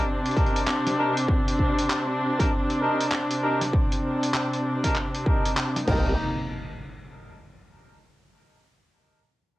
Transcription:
Already playing: string section C3 C4 D4
0.26 closed hi-hat
0.31 closed hi-hat
0.36 horn section D4 D#4 G4 A#4, kick, closed hi-hat
0.46 closed hi-hat
0.56 closed hi-hat
0.67 clap
0.87 snare, closed hi-hat
0.97 horn section D4 D#4 G4 A#4
1.17 closed hi-hat
1.28 kick
1.48 closed hi-hat
1.59 kick
1.78 closed hi-hat
1.90 clap
2.39 horn section D4 D#4 G4 A#4, kick, snare, closed hi-hat
2.70 closed hi-hat
2.81 horn section D4 D#4 G4 A#4
3.00 closed hi-hat
3.11 clap
3.31 closed hi-hat
3.43 horn section D4 D#4 G4 A#4
3.61 snare, closed hi-hat
3.73 kick
3.92 closed hi-hat
4.23 closed hi-hat
4.34 clap
4.53 closed hi-hat
4.84 horn section D4 D#4 G4 A#4, kick, snare, closed hi-hat
4.95 clap
5.15 closed hi-hat
5.26 horn section D4 D#4 G4 A#4, kick
5.45 closed hi-hat
5.57 clap
5.76 snare, closed hi-hat
5.87 wobble bass C2, string section C3 A#3 D#4, horn section D4 D#4 G4 A#4, kick, crash, impact

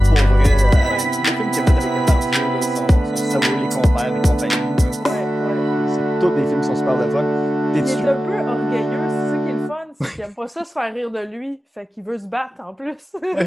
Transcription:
Already playing: upright bass G1, harmonium G3 F#4 B4, synth texture B5
0.04 cabasa
0.18 clap, cabasa
0.45 kick, cabasa
0.58 cabasa
0.72 harmonium C3 B3 E4, kick, cabasa
0.99 cabasa
1.13 cabasa
1.26 clap, cabasa
1.53 cabasa
1.67 kick, cabasa
1.81 cabasa
2.08 kick, cabasa
2.21 cabasa
2.34 clap, cabasa
2.62 cabasa
2.76 cabasa
2.89 harmonium D3 A3, kick, cabasa
3.17 cabasa
3.30 cabasa
3.43 clap, cabasa
3.71 cabasa
3.84 kick, cabasa
3.98 cabasa
4.24 kick, cabasa
4.39 cabasa
4.51 clap, cabasa
4.78 kick, cabasa
4.93 cabasa
5.05 harmonium D3 A3 F#4, snare, open hi-hat

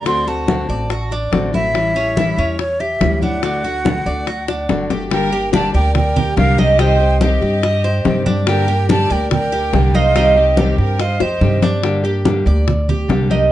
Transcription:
Already playing: upright bass D2
0.05 nylon-string guitar D3 A3 C4 F#4, cuban tres D4, flute C6, high bongo, high conga
0.27 nylon-string guitar A3 C4 F#4, cuban tres F#4, flute A5, high bongo, high conga
0.47 nylon-string guitar D3 A3 C4 F#4, high bongo, high conga
0.69 upright bass A1, nylon-string guitar A3 C4 F#4, cuban tres D5, high conga
0.89 cuban tres F#4, muted nylon-string guitar stroke, high bongo, high conga
1.11 cuban tres D4, high bongo, high conga
1.32 upright bass A1, nylon-string guitar D3 A3 C4 F#4, high bongo, low bongo, high conga
1.53 nylon-string guitar A3 C4 F#4, cuban tres E4, flute E5, high bongo, high conga
1.74 nylon-string guitar E3 G3 C#4 E4, high bongo, high conga
1.95 nylon-string guitar G3 C#4 E4, cuban tres C#4, high bongo, high conga
2.16 nylon-string guitar E3 G3 C#4 E4, cuban tres E4, high bongo, high conga
2.37 upright bass E2, nylon-string guitar G3 C#4 E4, cuban tres C#4, high conga
2.59 flute C#5, muted nylon-string guitar stroke, high bongo, high conga
2.80 cuban tres G4, flute E5, high bongo, high conga
3.01 upright bass D2, nylon-string guitar E3 G3 C#4 E4, high bongo, low bongo, high conga
3.22 nylon-string guitar G3 C#4 E4, cuban tres D4, flute F#5, high bongo, high conga
3.43 nylon-string guitar D3 A3 D4 F#4, cuban tres D4, high bongo, high conga
3.64 nylon-string guitar A3 D4 F#4, cuban tres F#4, high bongo, high conga
3.85 nylon-string guitar D3 A3 D4 F#4, high bongo, high conga
4.06 upright bass D2, nylon-string guitar A3 D4 F#4, cuban tres D5, high conga
4.27 cuban tres F#4, muted nylon-string guitar stroke, high bongo, high conga
4.48 cuban tres D4, high bongo, high conga
4.69 upright bass G1, nylon-string guitar D3 A3 D4 F#4, low bongo, high conga
4.90 nylon-string guitar A3 D4 F#4, cuban tres G4, low bongo, high conga
5.11 nylon-string guitar D3 G3 A#3 D4 G4, violin section A#4, flute G5, high bongo, high conga
5.32 nylon-string guitar A#3 D4 G4, cuban tres G4, high conga
5.53 nylon-string guitar D3 G3 A#3 D4 G4, violin section D5, flute A5, high bongo, high conga
5.74 upright bass D2, nylon-string guitar A#3 D4 G4, violin section A#4, cuban tres D5, flute G5, high bongo, high conga
5.95 violin section A#4, flute G5, muted nylon-string guitar stroke, high bongo, high conga, low conga
6.16 cuban tres G4, high bongo, high conga, low conga
6.37 upright bass C2, nylon-string guitar D3 G3 A#3 D4 G4, violin section A#4, flute F5, high bongo, low bongo, high conga
6.58 nylon-string guitar A#3 D4 G4, cuban tres D#4, violin section G4, flute D#5, high bongo, high conga
6.79 nylon-string guitar C3 D#3 G3 C4 G4, cuban tres D#4, violin section C5, flute G5, high bongo, high conga
7.00 nylon-string guitar G3 C4 G4, high conga
7.21 nylon-string guitar C3 D#3 G3 C4 G4, violin section G4, cuban tres G4, flute D#5, high bongo, high conga
7.42 upright bass G2, nylon-string guitar G3 C4 G4, high bongo, high conga
7.63 cuban tres D#5, muted nylon-string guitar stroke, high bongo, high conga
7.84 cuban tres C5, high bongo, high conga
8.05 upright bass G2, nylon-string guitar C3 D#3 G3 C4 G4, high bongo, low bongo, high conga
8.26 nylon-string guitar G3 C4 G4, cuban tres D4, high bongo, high conga
8.47 nylon-string guitar D3 G3 A#3 D4 G4, violin section A#4, flute G5, high bongo, high conga
8.68 nylon-string guitar A#3 D4 G4, cuban tres G4, high conga
8.89 nylon-string guitar D3 G3 A#3 D4 G4, violin section D5, flute A5, high bongo, high conga
9.10 upright bass D2, nylon-string guitar A#3 D4 G4, violin section A#4, cuban tres D5, flute G5, high bongo, high conga
9.31 violin section A#4, flute G5, muted nylon-string guitar stroke, high bongo, high conga, low conga
9.52 cuban tres G4, high bongo, high conga
9.73 upright bass C2, nylon-string guitar D3 G3 A#3 D4 G4, high bongo, low bongo, high conga
9.94 nylon-string guitar A#3 D4 G4, cuban tres D#4, violin section C5, flute F5, high bongo, high conga
10.15 nylon-string guitar C3 D#3 G3 C4 G4, cuban tres D#4, high bongo, high conga
10.36 nylon-string guitar G3 C4 G4, violin section G4, flute D#5, high conga
10.57 nylon-string guitar C3 D#3 G3 C4 G4, cuban tres G4, high bongo, high conga
10.78 upright bass G2, nylon-string guitar G3 C4 G4, violin section A#4, flute G5, high bongo, high conga
10.99 violin section C5, cuban tres D#5, flute F5, muted nylon-string guitar stroke, high bongo, high conga
11.20 upright bass F2, violin section G4, cuban tres C5, flute D#5, high bongo, high conga
11.41 upright bass G2, nylon-string guitar C3 D#3 G3 C4 G4, high conga
11.62 nylon-string guitar G3 C4 G4, cuban tres D4, low bongo, high conga
11.83 nylon-string guitar D3 G3 A#3 D4 G4, high bongo, high conga
12.04 nylon-string guitar A#3 D4 G4, cuban tres G4, high conga
12.25 nylon-string guitar D3 G3 A#3 D4 G4, high bongo, high conga
12.46 upright bass D2, nylon-string guitar A#3 D4 G4, cuban tres D5, high bongo, high conga
12.67 muted nylon-string guitar stroke, high bongo, high conga, low conga
12.89 cuban tres G4, high bongo, high conga, low conga
13.08 upright bass C2, nylon-string guitar D3 G3 A#3 D4 G4, high bongo, low bongo, high conga
13.30 nylon-string guitar A#3 D4 G4, cuban tres D#4, high bongo, high conga

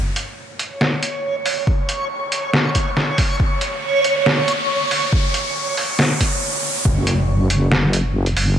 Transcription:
Already playing: synth texture C#5, riser
0.16 closed hi-hat
0.59 closed hi-hat
0.81 snare
1.03 closed hi-hat
1.46 open hi-hat
1.67 kick
1.89 closed hi-hat
2.32 closed hi-hat
2.53 snare
2.75 kick, closed hi-hat
2.97 snare
3.18 kick, open hi-hat
3.40 kick
3.61 closed hi-hat
4.04 closed hi-hat
4.26 snare
4.48 closed hi-hat
4.91 open hi-hat
5.13 kick
5.34 closed hi-hat
5.77 open hi-hat
5.99 snare
6.21 kick, closed hi-hat
6.85 wobble bass F#1, kick, impact
7.07 closed hi-hat
7.50 wobble bass F#1, closed hi-hat
7.72 snare
7.93 closed hi-hat
8.26 closed hi-hat
8.36 wobble bass F#1, open hi-hat

